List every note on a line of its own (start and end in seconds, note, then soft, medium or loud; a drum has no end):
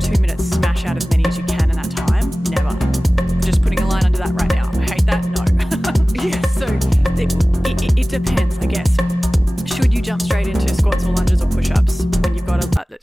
0.00 0.10 F1 loud
0.00 0.14 A#3 medium
0.00 djembe tone medium
0.04 closed hi-hat medium
0.04 cabasa medium
0.13 0.27 D#3 medium
0.13 kick loud
0.13 closed hi-hat soft
0.13 muted conga soft
0.13 high conga medium
0.13 cabasa soft
0.28 djembe tone medium
0.28 cabasa medium
0.38 0.46 F3 medium
0.38 high conga medium
0.38 djembe bass medium
0.38 cabasa medium
0.51 0.60 D#1 loud
0.51 closed hi-hat medium
0.51 djembe slap medium
0.51 muted conga medium
0.51 high conga medium
0.51 djembe tone loud
0.51 cabasa medium
0.62 kick loud
0.62 cross-stick medium
0.62 closed hi-hat soft
0.62 high conga loud
0.62 cabasa medium
0.76 muted conga soft
0.76 djembe tone medium
0.76 cabasa medium
0.87 0.97 C2 medium
0.87 0.94 C3 loud
0.87 high conga loud
0.87 cabasa soft
1.00 1.10 A#3 medium
1.00 closed hi-hat medium
1.00 muted conga medium
1.00 djembe tone medium
1.00 low conga medium
1.00 cabasa medium
1.11 1.19 F3 medium
1.11 kick loud
1.11 closed hi-hat soft
1.11 cabasa medium
1.25 1.34 F3 medium
1.25 cross-stick medium
1.25 djembe tone medium
1.25 low conga loud
1.25 cabasa medium
1.35 1.43 F3 medium
1.35 muted conga medium
1.35 cabasa medium
1.48 closed hi-hat medium
1.48 djembe tone medium
1.48 djembe bass loud
1.48 cabasa medium
1.59 1.70 F1 medium
1.59 1.72 F4 medium
1.59 kick loud
1.59 closed hi-hat soft
1.59 muted conga soft
1.59 cabasa medium
1.73 1.83 C4 medium
1.73 djembe tone medium
1.73 cabasa soft
1.84 1.91 C3 medium
1.84 muted conga medium
1.84 high conga loud
1.84 cabasa medium
1.97 2.07 A#3 medium
1.97 closed hi-hat medium
1.97 djembe slap loud
1.97 djembe tone medium
1.97 cabasa medium
2.08 2.20 D#3 medium
2.08 kick loud
2.08 closed hi-hat soft
2.08 muted conga soft
2.08 high conga medium
2.08 djembe bass medium
2.08 cabasa medium
2.21 djembe tone medium
2.21 high conga loud
2.21 cabasa medium
2.32 2.39 F3 loud
2.32 cabasa medium
2.45 closed hi-hat medium
2.45 muted conga soft
2.45 high conga medium
2.45 djembe tone medium
2.45 cabasa medium
2.56 kick loud
2.56 cross-stick medium
2.56 closed hi-hat soft
2.56 cabasa medium
2.70 muted conga soft
2.70 djembe tone medium
2.70 high conga loud
2.70 cabasa medium
2.80 2.99 C2 medium
2.80 2.88 C3 loud
2.80 djembe slap medium
2.80 high conga loud
2.80 cabasa medium
2.93 3.04 A#3 medium
2.93 closed hi-hat medium
2.93 muted conga soft
2.93 djembe tone medium
2.93 cabasa medium
3.05 3.97 F1 loud
3.05 3.12 F3 medium
3.05 kick loud
3.05 closed hi-hat soft
3.05 cabasa medium
3.18 3.28 F3 loud
3.18 cross-stick medium
3.18 djembe tone medium
3.18 low conga loud
3.18 cabasa medium
3.28 3.36 F3 medium
3.28 muted conga medium
3.28 cabasa medium
3.42 closed hi-hat medium
3.42 djembe tone loud
3.42 cabasa loud
3.53 3.66 F4 medium
3.53 kick loud
3.53 closed hi-hat soft
3.53 muted conga soft
3.53 cabasa medium
3.66 3.76 C4 medium
3.66 djembe tone medium
3.66 cabasa medium
3.77 3.85 C3 loud
3.77 cross-stick medium
3.77 muted conga soft
3.77 high conga loud
3.77 cabasa medium
3.91 4.01 A#3 medium
3.91 closed hi-hat medium
3.91 djembe tone medium
3.91 cabasa medium
4.01 4.14 D#3 medium
4.01 kick loud
4.01 closed hi-hat soft
4.01 muted conga soft
4.01 high conga loud
4.01 cabasa soft
4.14 djembe tone loud
4.14 cabasa medium
4.25 4.33 F3 loud
4.25 high conga medium
4.25 djembe bass medium
4.25 cabasa medium
4.38 4.47 D#1 loud
4.38 closed hi-hat medium
4.38 muted conga soft
4.38 djembe slap medium
4.38 high conga medium
4.38 djembe tone medium
4.38 cabasa medium
4.50 kick loud
4.50 cross-stick medium
4.50 closed hi-hat soft
4.50 high conga loud
4.50 cabasa loud
4.63 muted conga soft
4.63 djembe tone medium
4.63 cabasa medium
4.73 4.84 C2 medium
4.73 4.81 C3 loud
4.73 high conga loud
4.73 cabasa medium
4.87 4.97 A#3 medium
4.87 closed hi-hat medium
4.87 muted conga medium
4.87 djembe tone medium
4.87 low conga medium
4.87 cabasa loud
4.98 5.06 F3 medium
4.98 kick loud
4.98 closed hi-hat soft
4.98 cabasa medium
5.11 5.21 F3 loud
5.11 cross-stick medium
5.11 djembe tone loud
5.11 low conga medium
5.11 cabasa medium
5.23 5.30 F3 loud
5.23 muted conga soft
5.23 cabasa medium
5.36 closed hi-hat medium
5.36 djembe tone medium
5.36 djembe bass medium
5.36 cabasa medium
5.46 5.57 F1 medium
5.46 5.60 F4 medium
5.46 kick loud
5.46 closed hi-hat soft
5.46 muted conga soft
5.46 cabasa medium
5.59 5.70 C4 medium
5.59 djembe tone loud
5.59 cabasa medium
5.71 5.78 C3 medium
5.71 muted conga soft
5.71 high conga loud
5.71 cabasa medium
5.84 5.94 A#3 medium
5.84 closed hi-hat medium
5.84 djembe slap loud
5.84 djembe tone medium
5.84 cabasa medium
5.95 kick loud
5.95 closed hi-hat soft
5.95 muted conga soft
5.95 high conga medium
5.95 djembe bass medium
5.95 cabasa medium
6.08 djembe tone medium
6.08 high conga medium
6.08 cabasa medium
6.18 6.27 F3 medium
6.18 djembe slap medium
6.18 cabasa medium
6.32 closed hi-hat medium
6.32 muted conga soft
6.32 high conga medium
6.32 djembe tone medium
6.32 cabasa medium
6.44 kick loud
6.44 cross-stick medium
6.44 closed hi-hat soft
6.44 cabasa medium
6.56 muted conga soft
6.56 high conga loud
6.56 djembe tone medium
6.56 cabasa medium
6.67 6.78 C2 medium
6.67 6.75 C3 loud
6.67 djembe slap medium
6.67 high conga loud
6.67 cabasa medium
6.81 6.89 C2 medium
6.81 6.91 A#3 medium
6.81 closed hi-hat medium
6.81 muted conga medium
6.81 djembe tone medium
6.81 cabasa medium
6.92 7.84 F1 loud
6.92 6.99 F3 medium
6.92 kick loud
6.92 closed hi-hat soft
6.92 cabasa medium
7.05 7.15 F3 loud
7.05 cross-stick medium
7.05 djembe tone loud
7.05 low conga medium
7.05 cabasa medium
7.16 7.23 F3 medium
7.16 muted conga soft
7.16 cabasa medium
7.29 closed hi-hat medium
7.29 djembe tone medium
7.29 cabasa medium
7.40 7.53 F4 medium
7.40 kick loud
7.40 closed hi-hat soft
7.40 muted conga soft
7.40 cabasa medium
7.53 7.64 C4 medium
7.53 djembe tone loud
7.53 cabasa soft
7.64 7.72 C3 loud
7.64 cross-stick medium
7.64 muted conga medium
7.64 high conga medium
7.64 cabasa medium
7.77 7.88 A#3 medium
7.77 closed hi-hat medium
7.77 djembe tone medium
7.77 cabasa medium
7.89 8.01 D#3 medium
7.89 kick loud
7.89 closed hi-hat soft
7.89 muted conga soft
7.89 high conga medium
7.89 cabasa soft
8.02 djembe tone medium
8.02 cabasa medium
8.13 8.20 F3 loud
8.13 high conga medium
8.13 djembe bass medium
8.13 cabasa medium
8.26 8.34 D#1 loud
8.26 closed hi-hat medium
8.26 muted conga soft
8.26 djembe slap medium
8.26 djembe tone medium
8.26 high conga medium
8.26 cabasa medium
8.37 kick loud
8.37 cross-stick medium
8.37 closed hi-hat soft
8.37 high conga loud
8.37 cabasa medium
8.50 muted conga soft
8.50 djembe tone medium
8.50 cabasa medium
8.61 8.71 C2 medium
8.61 8.69 C3 loud
8.61 high conga loud
8.61 cabasa medium
8.75 8.85 A#3 medium
8.75 closed hi-hat medium
8.75 muted conga medium
8.75 djembe tone medium
8.75 low conga medium
8.75 cabasa medium
8.86 8.93 F3 medium
8.86 kick loud
8.86 closed hi-hat soft
8.86 cabasa medium
8.99 9.09 F3 loud
8.99 cross-stick medium
8.99 djembe tone medium
8.99 low conga loud
8.99 cabasa medium
9.10 9.17 F3 loud
9.10 muted conga soft
9.10 cabasa soft
9.23 closed hi-hat medium
9.23 djembe tone medium
9.23 djembe bass loud
9.23 cabasa medium
9.34 9.44 F1 medium
9.34 9.47 F4 medium
9.34 kick loud
9.34 closed hi-hat soft
9.34 cabasa medium
9.47 9.57 C4 medium
9.47 djembe tone medium
9.47 cabasa soft
9.58 9.65 C3 loud
9.58 muted conga soft
9.58 high conga medium
9.58 cabasa medium
9.71 9.81 A#3 medium
9.71 closed hi-hat medium
9.71 djembe slap medium
9.71 djembe tone medium
9.71 cabasa soft
9.82 kick loud
9.82 closed hi-hat soft
9.82 muted conga soft
9.82 high conga medium
9.82 djembe bass medium
9.82 cabasa soft
9.96 djembe tone medium
9.96 high conga medium
9.96 cabasa medium
10.06 10.14 F3 loud
10.06 cabasa soft
10.20 closed hi-hat medium
10.20 muted conga soft
10.20 high conga medium
10.20 djembe tone medium
10.20 cabasa soft
10.31 kick loud
10.31 cross-stick medium
10.31 closed hi-hat soft
10.31 cabasa medium
10.44 muted conga soft
10.44 high conga loud
10.44 djembe tone medium
10.44 cabasa medium
10.54 10.73 C2 medium
10.54 10.62 C3 loud
10.54 djembe slap medium
10.54 high conga loud
10.54 cabasa soft
10.67 10.78 A#3 medium
10.67 closed hi-hat medium
10.67 muted conga medium
10.67 djembe tone medium
10.67 cabasa medium
10.79 11.71 F1 medium
10.79 10.86 F3 medium
10.79 kick loud
10.79 closed hi-hat soft
10.79 cabasa medium
10.92 11.02 F3 loud
10.92 cross-stick medium
10.92 djembe tone medium
10.92 low conga loud
10.92 cabasa soft
11.02 11.10 F3 loud
11.02 muted conga medium
11.02 cabasa soft
11.17 closed hi-hat medium
11.17 djembe tone medium
11.17 cabasa medium
11.27 11.40 F4 medium
11.27 kick loud
11.27 closed hi-hat soft
11.27 muted conga soft
11.27 cabasa soft
11.41 11.50 C4 medium
11.41 djembe tone medium
11.41 cabasa soft
11.51 11.59 C3 loud
11.51 muted conga soft
11.51 high conga medium
11.51 cabasa medium
11.65 11.75 A#3 medium
11.65 closed hi-hat medium
11.65 djembe tone medium
11.65 cabasa soft
11.75 11.88 D#3 medium
11.75 kick loud
11.75 closed hi-hat soft
11.75 muted conga soft
11.75 high conga medium
11.75 cabasa soft
11.88 djembe tone medium
11.88 cabasa medium
11.99 12.07 F3 loud
11.99 high conga medium
11.99 djembe bass medium
11.99 cabasa soft
12.12 12.21 D#1 loud
12.12 closed hi-hat medium
12.12 muted conga medium
12.12 djembe slap medium
12.12 high conga medium
12.12 djembe tone medium
12.12 cabasa soft
12.24 kick loud
12.24 cross-stick medium
12.24 closed hi-hat soft
12.24 high conga loud
12.24 cabasa medium
12.36 muted conga soft
12.36 djembe tone medium
12.36 cabasa medium
12.48 12.58 C2 medium
12.48 12.56 C3 loud
12.48 high conga medium
12.48 cabasa soft
12.61 12.71 A#3 medium
12.61 closed hi-hat medium
12.61 muted conga medium
12.61 djembe tone medium
12.61 low conga medium
12.61 cabasa medium
12.72 12.77 F3 medium
12.72 kick loud
12.72 closed hi-hat soft
12.72 cabasa medium